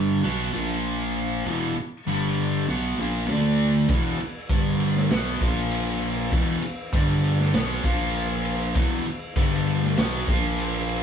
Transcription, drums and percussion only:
0, 0, Header, 1, 2, 480
1, 0, Start_track
1, 0, Tempo, 608519
1, 1145, Time_signature, 4, 2, 24, 8
1, 8699, End_track
2, 0, Start_track
2, 0, Title_t, "Drums"
2, 3068, Note_on_c, 9, 36, 100
2, 3068, Note_on_c, 9, 51, 77
2, 3146, Note_off_c, 9, 36, 0
2, 3147, Note_off_c, 9, 51, 0
2, 3310, Note_on_c, 9, 51, 53
2, 3389, Note_off_c, 9, 51, 0
2, 3545, Note_on_c, 9, 51, 69
2, 3546, Note_on_c, 9, 36, 96
2, 3624, Note_off_c, 9, 36, 0
2, 3624, Note_off_c, 9, 51, 0
2, 3786, Note_on_c, 9, 51, 58
2, 3865, Note_off_c, 9, 51, 0
2, 3913, Note_on_c, 9, 38, 26
2, 3992, Note_off_c, 9, 38, 0
2, 4027, Note_on_c, 9, 51, 72
2, 4031, Note_on_c, 9, 38, 103
2, 4106, Note_off_c, 9, 51, 0
2, 4110, Note_off_c, 9, 38, 0
2, 4266, Note_on_c, 9, 36, 85
2, 4269, Note_on_c, 9, 51, 50
2, 4345, Note_off_c, 9, 36, 0
2, 4348, Note_off_c, 9, 51, 0
2, 4508, Note_on_c, 9, 51, 78
2, 4587, Note_off_c, 9, 51, 0
2, 4749, Note_on_c, 9, 51, 62
2, 4828, Note_off_c, 9, 51, 0
2, 4985, Note_on_c, 9, 36, 93
2, 4990, Note_on_c, 9, 51, 79
2, 5064, Note_off_c, 9, 36, 0
2, 5069, Note_off_c, 9, 51, 0
2, 5225, Note_on_c, 9, 51, 62
2, 5304, Note_off_c, 9, 51, 0
2, 5464, Note_on_c, 9, 36, 98
2, 5469, Note_on_c, 9, 51, 77
2, 5543, Note_off_c, 9, 36, 0
2, 5548, Note_off_c, 9, 51, 0
2, 5707, Note_on_c, 9, 51, 59
2, 5786, Note_off_c, 9, 51, 0
2, 5828, Note_on_c, 9, 38, 28
2, 5907, Note_off_c, 9, 38, 0
2, 5946, Note_on_c, 9, 51, 79
2, 5949, Note_on_c, 9, 38, 101
2, 6024, Note_off_c, 9, 51, 0
2, 6028, Note_off_c, 9, 38, 0
2, 6183, Note_on_c, 9, 36, 88
2, 6186, Note_on_c, 9, 51, 48
2, 6262, Note_off_c, 9, 36, 0
2, 6265, Note_off_c, 9, 51, 0
2, 6421, Note_on_c, 9, 51, 63
2, 6500, Note_off_c, 9, 51, 0
2, 6664, Note_on_c, 9, 51, 54
2, 6743, Note_off_c, 9, 51, 0
2, 6904, Note_on_c, 9, 36, 101
2, 6906, Note_on_c, 9, 51, 82
2, 6983, Note_off_c, 9, 36, 0
2, 6985, Note_off_c, 9, 51, 0
2, 7143, Note_on_c, 9, 51, 56
2, 7222, Note_off_c, 9, 51, 0
2, 7382, Note_on_c, 9, 51, 77
2, 7383, Note_on_c, 9, 36, 95
2, 7460, Note_off_c, 9, 51, 0
2, 7462, Note_off_c, 9, 36, 0
2, 7627, Note_on_c, 9, 51, 52
2, 7705, Note_off_c, 9, 51, 0
2, 7755, Note_on_c, 9, 38, 32
2, 7834, Note_off_c, 9, 38, 0
2, 7865, Note_on_c, 9, 51, 82
2, 7869, Note_on_c, 9, 38, 113
2, 7944, Note_off_c, 9, 51, 0
2, 7948, Note_off_c, 9, 38, 0
2, 8106, Note_on_c, 9, 36, 92
2, 8110, Note_on_c, 9, 51, 56
2, 8185, Note_off_c, 9, 36, 0
2, 8189, Note_off_c, 9, 51, 0
2, 8348, Note_on_c, 9, 51, 77
2, 8427, Note_off_c, 9, 51, 0
2, 8587, Note_on_c, 9, 51, 56
2, 8666, Note_off_c, 9, 51, 0
2, 8699, End_track
0, 0, End_of_file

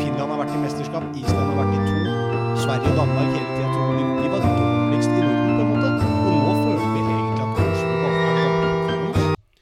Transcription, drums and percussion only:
0, 0, Header, 1, 2, 480
1, 0, Start_track
1, 0, Tempo, 525855
1, 1164, Time_signature, 6, 3, 24, 8
1, 8534, End_track
2, 0, Start_track
2, 0, Title_t, "Frame drum"
2, 672, Note_on_c, 9, 64, 42
2, 764, Note_off_c, 9, 64, 0
2, 924, Note_on_c, 9, 64, 50
2, 1015, Note_off_c, 9, 64, 0
2, 1168, Note_on_c, 9, 64, 79
2, 1259, Note_off_c, 9, 64, 0
2, 2125, Note_on_c, 9, 64, 57
2, 2217, Note_off_c, 9, 64, 0
2, 2362, Note_on_c, 9, 64, 56
2, 2454, Note_off_c, 9, 64, 0
2, 2607, Note_on_c, 9, 64, 83
2, 2698, Note_off_c, 9, 64, 0
2, 3576, Note_on_c, 9, 64, 51
2, 3668, Note_off_c, 9, 64, 0
2, 3815, Note_on_c, 9, 64, 55
2, 3906, Note_off_c, 9, 64, 0
2, 4051, Note_on_c, 9, 64, 76
2, 4143, Note_off_c, 9, 64, 0
2, 5008, Note_on_c, 9, 64, 50
2, 5099, Note_off_c, 9, 64, 0
2, 5247, Note_on_c, 9, 64, 58
2, 5338, Note_off_c, 9, 64, 0
2, 5484, Note_on_c, 9, 64, 76
2, 5576, Note_off_c, 9, 64, 0
2, 6443, Note_on_c, 9, 64, 55
2, 6535, Note_off_c, 9, 64, 0
2, 6684, Note_on_c, 9, 64, 51
2, 6775, Note_off_c, 9, 64, 0
2, 6919, Note_on_c, 9, 64, 85
2, 7011, Note_off_c, 9, 64, 0
2, 7875, Note_on_c, 9, 64, 57
2, 7966, Note_off_c, 9, 64, 0
2, 8110, Note_on_c, 9, 64, 59
2, 8202, Note_off_c, 9, 64, 0
2, 8356, Note_on_c, 9, 64, 85
2, 8447, Note_off_c, 9, 64, 0
2, 8534, End_track
0, 0, End_of_file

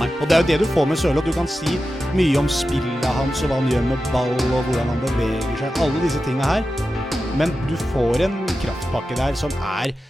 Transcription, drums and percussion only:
0, 0, Header, 1, 2, 480
1, 0, Start_track
1, 0, Key_signature, -1, "minor"
1, 0, Tempo, 681818
1, 1651, Time_signature, 4, 2, 24, 8
1, 6933, End_track
2, 0, Start_track
2, 0, Title_t, "Drums"
2, 211, Note_on_c, 9, 36, 110
2, 211, Note_on_c, 9, 38, 114
2, 211, Note_on_c, 9, 42, 91
2, 281, Note_off_c, 9, 36, 0
2, 281, Note_off_c, 9, 38, 0
2, 281, Note_off_c, 9, 42, 0
2, 451, Note_on_c, 9, 42, 62
2, 521, Note_off_c, 9, 42, 0
2, 691, Note_on_c, 9, 36, 110
2, 691, Note_on_c, 9, 42, 90
2, 761, Note_off_c, 9, 36, 0
2, 761, Note_off_c, 9, 42, 0
2, 931, Note_on_c, 9, 42, 63
2, 1001, Note_off_c, 9, 42, 0
2, 1171, Note_on_c, 9, 36, 110
2, 1171, Note_on_c, 9, 38, 118
2, 1171, Note_on_c, 9, 42, 90
2, 1241, Note_off_c, 9, 36, 0
2, 1241, Note_off_c, 9, 38, 0
2, 1241, Note_off_c, 9, 42, 0
2, 1412, Note_on_c, 9, 42, 61
2, 1482, Note_off_c, 9, 42, 0
2, 1651, Note_on_c, 9, 36, 115
2, 1651, Note_on_c, 9, 42, 89
2, 1721, Note_off_c, 9, 36, 0
2, 1721, Note_off_c, 9, 42, 0
2, 1891, Note_on_c, 9, 42, 65
2, 1961, Note_off_c, 9, 42, 0
2, 2131, Note_on_c, 9, 36, 115
2, 2131, Note_on_c, 9, 38, 111
2, 2131, Note_on_c, 9, 42, 94
2, 2201, Note_off_c, 9, 36, 0
2, 2202, Note_off_c, 9, 38, 0
2, 2202, Note_off_c, 9, 42, 0
2, 2372, Note_on_c, 9, 42, 63
2, 2442, Note_off_c, 9, 42, 0
2, 2611, Note_on_c, 9, 36, 109
2, 2611, Note_on_c, 9, 42, 91
2, 2681, Note_off_c, 9, 36, 0
2, 2682, Note_off_c, 9, 42, 0
2, 2851, Note_on_c, 9, 42, 65
2, 2921, Note_off_c, 9, 42, 0
2, 3091, Note_on_c, 9, 36, 108
2, 3091, Note_on_c, 9, 38, 118
2, 3091, Note_on_c, 9, 42, 91
2, 3161, Note_off_c, 9, 36, 0
2, 3161, Note_off_c, 9, 38, 0
2, 3161, Note_off_c, 9, 42, 0
2, 3331, Note_on_c, 9, 42, 63
2, 3401, Note_off_c, 9, 42, 0
2, 3571, Note_on_c, 9, 36, 111
2, 3571, Note_on_c, 9, 42, 89
2, 3641, Note_off_c, 9, 36, 0
2, 3641, Note_off_c, 9, 42, 0
2, 3811, Note_on_c, 9, 42, 65
2, 3881, Note_off_c, 9, 42, 0
2, 4051, Note_on_c, 9, 36, 117
2, 4051, Note_on_c, 9, 38, 115
2, 4051, Note_on_c, 9, 42, 96
2, 4121, Note_off_c, 9, 36, 0
2, 4121, Note_off_c, 9, 38, 0
2, 4121, Note_off_c, 9, 42, 0
2, 4291, Note_on_c, 9, 42, 66
2, 4361, Note_off_c, 9, 42, 0
2, 4530, Note_on_c, 9, 42, 94
2, 4531, Note_on_c, 9, 36, 112
2, 4601, Note_off_c, 9, 36, 0
2, 4601, Note_off_c, 9, 42, 0
2, 4770, Note_on_c, 9, 42, 66
2, 4841, Note_off_c, 9, 42, 0
2, 5010, Note_on_c, 9, 38, 120
2, 5010, Note_on_c, 9, 42, 95
2, 5011, Note_on_c, 9, 36, 112
2, 5080, Note_off_c, 9, 38, 0
2, 5080, Note_off_c, 9, 42, 0
2, 5081, Note_off_c, 9, 36, 0
2, 5130, Note_on_c, 9, 48, 50
2, 5200, Note_off_c, 9, 48, 0
2, 5250, Note_on_c, 9, 42, 64
2, 5250, Note_on_c, 9, 47, 74
2, 5320, Note_off_c, 9, 42, 0
2, 5320, Note_off_c, 9, 47, 0
2, 5370, Note_on_c, 9, 45, 80
2, 5440, Note_off_c, 9, 45, 0
2, 5490, Note_on_c, 9, 42, 94
2, 5491, Note_on_c, 9, 36, 112
2, 5560, Note_off_c, 9, 42, 0
2, 5561, Note_off_c, 9, 36, 0
2, 5730, Note_on_c, 9, 42, 67
2, 5801, Note_off_c, 9, 42, 0
2, 5970, Note_on_c, 9, 38, 123
2, 5970, Note_on_c, 9, 42, 97
2, 5971, Note_on_c, 9, 36, 123
2, 6041, Note_off_c, 9, 36, 0
2, 6041, Note_off_c, 9, 38, 0
2, 6041, Note_off_c, 9, 42, 0
2, 6210, Note_on_c, 9, 42, 67
2, 6281, Note_off_c, 9, 42, 0
2, 6451, Note_on_c, 9, 36, 114
2, 6451, Note_on_c, 9, 42, 97
2, 6521, Note_off_c, 9, 36, 0
2, 6521, Note_off_c, 9, 42, 0
2, 6691, Note_on_c, 9, 42, 69
2, 6761, Note_off_c, 9, 42, 0
2, 6933, End_track
0, 0, End_of_file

